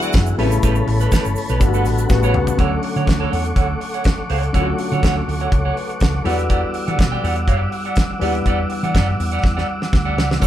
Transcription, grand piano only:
Already playing: D3 F#3 G#3 B3 E4
0.37 C3 G3 A3 B3 E4
0.43 C#3
1.60 D3 G3 A3 B3 F4
1.67 F#4
2.08 C#3 G3 A3 B3 F#4
2.57 D3 F#3 A3 C#4 F#4
4.53 D3 F#3 A3 C#4 F4
4.62 F#4
5.52 C#5
5.76 B4
6.01 A4
6.24 E3 F#3 B3 D4 F#4
6.31 G3
8.19 E3 G3 B3 D4 G4
10.40 D3 F#3 A3 C#4 F#4

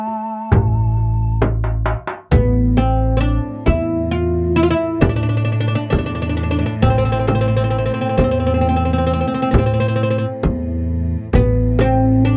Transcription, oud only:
Already playing: A4
2.31 B3
2.77 C4
3.17 C4 D4
3.66 E4
4.11 F4
4.56 E4
4.63 F4
4.71 E4
5.01 D4
5.09 D4
5.16 D4
5.23 D4
5.29 D4
5.37 D4
5.45 D4
5.52 D4
5.60 D4
5.68 D4
5.75 D4
5.90 D4
5.98 D4
6.06 D4
6.15 D4
6.22 D4
6.29 D4
6.37 D4
6.43 D4
6.51 D4
6.59 D4
6.66 D4
6.82 C4
6.90 C4
6.98 C4
7.05 C4
7.12 C4
7.19 C4
7.27 C4
7.35 C4
7.41 C4
7.48 C4
7.57 C4
7.64 C4
7.70 C4
7.78 C4
7.86 C4
7.94 C4
8.01 C4
8.09 C4
8.17 C4
8.24 C4
8.31 C4
8.40 C4
8.47 C4
8.54 C4
8.61 C4
8.69 C4
8.76 C4
8.85 C4
8.93 C4
8.98 C4
9.07 C4
9.13 C4
9.21 C4
9.27 C4
9.34 C4
9.42 C4
9.51 C4
9.58 C4
9.66 C4
9.74 C4
9.80 C4
9.88 C4
9.96 C4
10.03 C4
10.10 C4
10.18 C4
11.35 B3
11.81 C4
12.25 D4

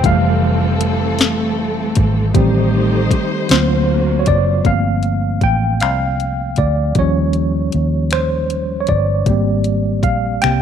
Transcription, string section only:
Already playing: E3 C4
0.03 A3 A4
2.34 A3 D#4 G4 C5
3.49 D3 A#3 F4 F#4

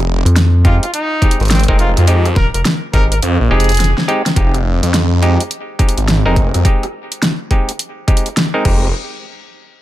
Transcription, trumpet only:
0.65 F4
0.82 F4
0.94 D#4
1.51 C4
1.69 C4
1.79 F4
1.98 F4
2.36 A#4
2.54 A#4
2.94 A#4
3.12 A#4
3.51 G#4

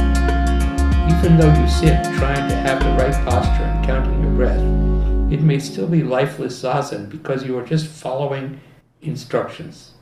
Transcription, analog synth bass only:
Already playing: B1
0.78 C#2
1.41 C#2
1.85 B1
2.80 G#1
3.12 G#1
3.30 F2
3.44 G#1

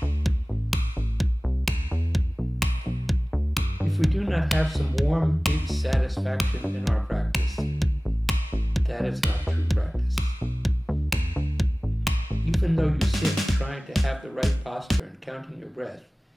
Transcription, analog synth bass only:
0.02 D2
0.49 A1
0.97 A1
1.44 C2
1.68 D2
1.91 E2
2.39 B1
2.86 B1
3.33 D2
3.57 F#2
3.80 G2
4.27 D2
4.75 D2
5.22 E2
5.46 E2
5.69 D2
5.93 C2
6.17 G2
6.64 G2
7.11 A1
7.35 C2
7.58 D2
8.05 A1
8.53 A1
9.00 C2
9.23 D2
9.47 E2
9.94 B1
10.41 B1
10.89 D2
11.12 E2
11.36 D2
11.83 A1
12.30 A1
12.78 C2
13.01 G2

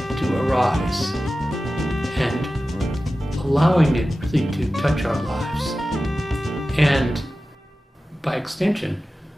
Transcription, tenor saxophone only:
0.00 G4
0.78 F4
1.02 G4
1.28 A#4
1.52 G4
4.74 D5
5.09 D5
5.26 C5
5.43 A#4
5.60 C5
5.78 A#4
5.96 G4

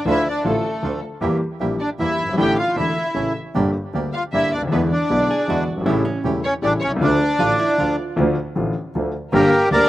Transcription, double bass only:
0.06 D2
0.45 A1
0.83 D2
1.22 E2
1.60 A#1
1.99 E2
2.19 G1
2.38 A1
2.77 E1
3.16 A1
3.56 G1
3.94 D2
4.33 G1
4.53 D2
4.72 E2
5.10 B1
5.49 E2
5.67 G1
5.87 A1
6.25 E1
6.63 A1
6.83 C2
7.01 D2
7.41 A1
7.80 D2
8.18 D2
8.57 A1
8.95 D2
9.33 G1
9.70 D2

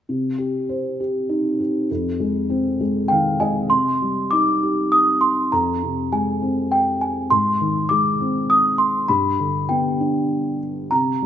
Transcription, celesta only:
3.08 G5
3.40 G#5
3.70 C6
4.31 D6
4.92 D#6
5.21 C6
5.52 A#5
6.12 G#5
6.72 G5
7.01 G#5
7.30 C6
7.89 D6
8.50 D#6
8.78 C6
9.08 B5
9.69 G5
10.91 A#5

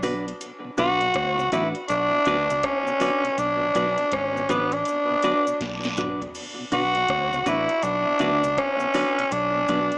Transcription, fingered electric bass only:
Already playing: B1
0.78 B1
1.15 D2
1.39 C#2
1.52 A1
1.90 B1
2.27 D2
2.50 C#2
3.38 B1
3.75 B1
4.13 G#1
4.49 A1
5.61 B1
6.72 B1
7.09 D2
7.32 C#2
7.46 A1
7.83 B1
8.21 D2
8.44 C#2
9.32 B1
9.69 B1

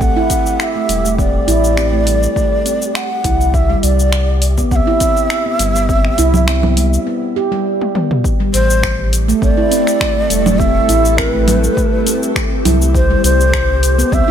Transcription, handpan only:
0.01 C4
0.17 E4
0.30 C4
0.75 A3
0.89 G3
1.05 A3
1.18 C4
1.48 E4
1.77 C4
1.93 A3
2.06 G3
2.36 A3
2.66 C4
3.24 E4
3.70 G3
4.58 B3
4.72 C4
4.87 E4
5.01 C4
5.46 B3
5.60 G3
5.75 B3
5.89 C4
6.18 E4
6.48 C4
6.64 B3
6.77 G3
7.07 B3
7.36 G4
7.52 G3
7.95 B3
8.40 G3
9.28 A3
9.42 C4
9.57 E4
9.71 C4
10.17 A3
10.30 G3
10.46 A3
10.60 C4
10.89 E4
11.18 C4
11.34 A3
11.47 G3
11.77 A3
12.06 C4
12.65 E4
13.10 G3
13.98 B3
14.12 C4

